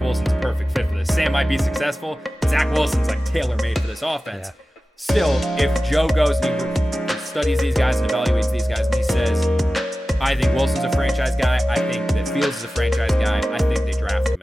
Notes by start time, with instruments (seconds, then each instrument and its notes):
Already playing: sub bass C#2, grand piano F3 G#3 C#4 D#4
0.25 sub bass C#2, grand piano F3 G#3 C#4 D#4, kick
0.42 cross-stick
0.76 sub bass D#2, kick, cross-stick
1.09 sub bass C#2, grand piano F3 G#3 C#4 D#4, kick
1.26 cross-stick
1.59 sub bass C#2, grand piano F3 G#3 C#4 D#4, kick
1.76 cross-stick
2.26 cross-stick
2.42 sub bass C2, grand piano G#3 A#3 C4 D#4, kick, shaker
2.59 shaker
2.76 cross-stick, shaker
2.92 sub bass C2, grand piano G#3 A#3 C4 D#4, kick, shaker
3.09 cross-stick, shaker
3.26 shaker
3.42 sub bass C#2, shaker
3.59 cross-stick, shaker
3.76 kick, snare
5.09 sub bass C#2, grand piano F3 G#3 C#4 D#4, marimba C#5, kick, crash, shaker
5.26 shaker
5.42 marimba F5, closed hi-hat, shaker
5.59 sub bass A#1, grand piano F3 G#3 C#4 D#4, marimba C#5, kick, shaker
5.76 cross-stick, shaker
5.93 shaker
6.09 sub bass C2, marimba D#5, kick, cross-stick, closed hi-hat, shaker
6.26 marimba C#5, shaker
6.42 grand piano F3 G#3 C#4 D#4, marimba C#5, shaker
6.59 shaker
6.76 kick, closed hi-hat, shaker
6.92 grand piano F3 G#3 C#4 D#4, shaker
7.09 cross-stick, clap, shaker
7.26 shaker
7.42 sub bass C#2, marimba A#4, closed hi-hat, shaker
7.59 cross-stick, shaker
7.76 sub bass C2, grand piano G#3 A#3 C4 D#4, marimba C5, kick, shaker
7.92 shaker
8.09 marimba D#5, cross-stick, closed hi-hat, shaker
8.26 sub bass C2, grand piano G#3 A#3 C4 D#4, marimba C5, kick, shaker
8.42 shaker
8.59 shaker
8.76 sub bass C2, marimba C#5, closed hi-hat, shaker
8.92 marimba C5, cross-stick, shaker
9.09 sub bass D#2, grand piano F#3 A#3 C#4 D#4, marimba A#4, kick, shaker
9.26 shaker
9.42 marimba A#4, closed hi-hat, shaker
9.59 grand piano F#3 A#3 C#4 D#4, kick, shaker
9.76 marimba C#5, cross-stick, clap, shaker
9.92 shaker
10.09 sub bass G#1, kick, cross-stick, closed hi-hat, shaker
10.26 shaker
10.42 sub bass C#2, grand piano F3 G#3 C#4 D#4, marimba C#5, kick, shaker
10.59 shaker
10.76 marimba F5, closed hi-hat, shaker
10.92 sub bass A#1, grand piano F3 G#3 C#4 D#4, marimba C#5, kick, shaker
11.09 cross-stick, shaker
11.26 shaker
11.42 sub bass C2, marimba D#5, kick, cross-stick, closed hi-hat, shaker
11.59 marimba C#5, shaker
11.76 grand piano F3 G#3 C#4 D#4, marimba C#5, shaker
11.93 shaker
12.09 kick, closed hi-hat, shaker
12.26 grand piano F3 G#3 C#4 D#4, shaker
12.42 cross-stick, clap, shaker
12.59 shaker
12.76 sub bass C#2, marimba A#4, closed hi-hat, shaker
12.92 cross-stick, shaker
13.09 sub bass C2, grand piano G#3 A#3 C4 D#4, marimba C5, kick, shaker
13.26 shaker
13.42 marimba D#5, cross-stick, closed hi-hat, shaker
13.59 sub bass C2, grand piano G#3 A#3 C4 D#4, marimba A#4, kick, shaker
13.76 cross-stick, shaker
13.93 shaker
14.09 sub bass C2, marimba C5, closed hi-hat, shaker
14.26 marimba A#4, cross-stick, shaker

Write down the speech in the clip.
Wilson's a perfect fit for this. Sam might be successful, but Zach Wilson's like tailor made for this offense. Yeah. Still, if Joe goes and he, re- he studies these guys and evaluates these guys and he says, I think Wilson's a franchise guy. I think that Fields is a franchise guy. I think they draft him.